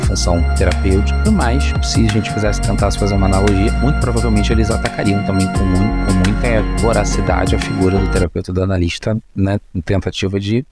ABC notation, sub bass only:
X:1
M:4/4
L:1/8
Q:"Swing 16ths" 1/4=87
K:Ebm
V:1 name="Sub bass" clef=bass
B,,, D,,4 z2 G,,,- | G,,, B,,,4 D,, z2 | E,,, G,,,4 z2 A,,, |]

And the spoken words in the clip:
função terapêutica, mas se a gente fizesse tentasse fazer uma analogia, muito provavelmente eles atacariam também com muito, com muita voracidade a figura do terapeuta do analista, né, tentativa de